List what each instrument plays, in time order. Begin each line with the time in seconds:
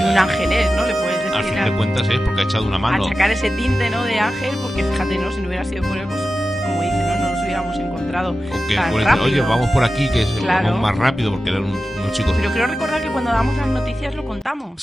Already playing: upright bass D2, steel-string acoustic guitar F3 A#3 D4 G4, string section F3 A#3 G4, harmonica F5
0.19 steel-string acoustic guitar F3 A#3 D4 G4, harmonica D#5
0.44 upright bass C2, steel-string acoustic guitar C3 G3 C4 D#4 G4, string section D#3 C4
0.72 steel-string acoustic guitar C4 D#4 G4, accordion A#4
0.98 steel-string acoustic guitar G3 C4 D#4 G4, accordion C5
1.26 steel-string acoustic guitar C4 D#4 G4
1.53 upright bass G2, steel-string acoustic guitar C3 G3 C4 D#4 G4, accordion C5
1.81 steel-string acoustic guitar C4 D#4 G4
2.08 steel-string acoustic guitar G3 C4 D#4 G4, accordion D#5
2.34 steel-string acoustic guitar C4 D#4 G4
2.60 upright bass C2, steel-string acoustic guitar C3 D#3 G3 C4 D4 G4
2.87 steel-string acoustic guitar G3 C4 D4 G4
3.13 steel-string acoustic guitar G3 C4 D4 G4, harmonica D#5
3.40 steel-string acoustic guitar G3 C4 D4 G4, harmonica C5
3.67 upright bass G2, steel-string acoustic guitar C3 D#3 G3 C4 D4 G4
3.93 steel-string acoustic guitar G3 C4 D4 G4
4.10 harmonica A#4
4.19 steel-string acoustic guitar G3 C4 D4 G4, harmonica C5
4.48 steel-string acoustic guitar G3 C4 D4 G4, harmonica D5
4.74 upright bass C2, steel-string acoustic guitar C3 D#3 G3 C4 D4 G4, harmonica D#5
4.90 harmonica C5
5.01 steel-string acoustic guitar G3 C4 D4 G4
5.16 harmonica C5
5.27 steel-string acoustic guitar G3 C4 D4 G4
5.55 steel-string acoustic guitar G3 C4 D4 G4
5.81 upright bass G2, steel-string acoustic guitar C3 D#3 G3 C4 D4 G4, harmonica C5
6.09 steel-string acoustic guitar G3 C4 D4 G4, harmonica D#5
6.35 steel-string acoustic guitar G3 C4 D4 G4
6.64 steel-string acoustic guitar G3 C4 D4 G4, harmonica F5
6.88 upright bass G1, steel-string acoustic guitar G2 D3 F3 C4 D4
6.93 steel-string acoustic guitar G4
7.15 steel-string acoustic guitar C4 D4 G4
7.19 steel-string acoustic guitar F3
7.45 steel-string acoustic guitar F3 C4 D4 G4
7.71 steel-string acoustic guitar F3 C4 D4 G4
7.96 upright bass D2, steel-string acoustic guitar G2 D3 F3 C4 D4 G4
8.24 steel-string acoustic guitar F3 C4 D4 G4
8.50 steel-string acoustic guitar F3 C4 D4 G4, harmonica C5
8.78 steel-string acoustic guitar F3 C4 D4 G4, harmonica D#5
9.03 upright bass G1, steel-string acoustic guitar G2 D3 F3 D4, harmonica C5
9.07 steel-string acoustic guitar C4 G4
9.31 steel-string acoustic guitar F3 C4 D4 G4, harmonica G5
9.57 steel-string acoustic guitar F3 C4 D4 G4, harmonica F5
9.85 steel-string acoustic guitar F3 C4 D4 G4, harmonica D#5
10.10 upright bass D2, steel-string acoustic guitar G2 D3 F3 C4 D4
10.14 steel-string acoustic guitar G4, harmonica D5
10.38 steel-string acoustic guitar F3 C4 D4 G4, harmonica A#4
10.64 upright bass C2, steel-string acoustic guitar F3 C4 D4 G4
10.90 upright bass A#1, steel-string acoustic guitar C4 D4 G4
10.95 steel-string acoustic guitar F3
11.18 upright bass G#1, steel-string acoustic guitar G#3 C4 D#4 G4
11.45 steel-string acoustic guitar C4 D#4 G4
11.72 steel-string acoustic guitar G#3 C4 D#4 G4, harmonica C5
11.99 steel-string acoustic guitar C4 D#4 G4, harmonica D#5
12.24 upright bass D#2, steel-string acoustic guitar G#3 C4 D#4, harmonica C5
12.28 steel-string acoustic guitar G4
12.50 steel-string acoustic guitar D#4 G4, harmonica G5
12.55 steel-string acoustic guitar C4
12.78 steel-string acoustic guitar G#3 C4 D#4 G4, harmonica D#5
13.04 steel-string acoustic guitar D#4 G4, harmonica A#4
13.09 steel-string acoustic guitar C4
13.32 upright bass G#1, steel-string acoustic guitar G#3 C4 D#4 G4, harmonica C5
13.61 steel-string acoustic guitar C4 D#4 G4, harmonica D#5
13.88 steel-string acoustic guitar G#3 C4 D#4 G4
14.15 steel-string acoustic guitar C4 D#4 G4